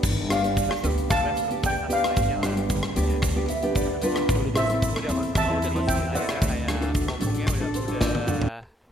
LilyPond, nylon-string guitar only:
\new Staff \with { instrumentName = "Nylon-string guitar" } { \time 4/4 \key g \mixolydian \tempo 4 = 113 << { r1 | r2 r8 e''8 d''8 b'8 | r1 | r2 r8 c''8 d''8 fis''8 | } \\ { r8 <b d' g'>16 <b d' g'>8 r16 <b d' g'>8 r16 <b d' g'>16 r16 <b d' g'>8 r16 <b d' g'>8 | r8 <b d' g'>16 <b d' g'>8 r16 <b d' g'>8 r16 <b d' g'>16 r16 <b d' g'>8 r16 <b d' f'>8 | r8 <c' e' a'>16 <c' e' a'>8 r16 <c' e' a'>8 r16 <c' e' a'>16 r16 <c' e' c''>8 r16 <c' e' a'>8 | r8 <d' fis' a'>16 <d' fis' a'>8 r16 <d' fis' a'>8 r16 <d' fis' a'>16 r16 <d' fis' a'>8 r16 <d' fis' a'>8 | } >> }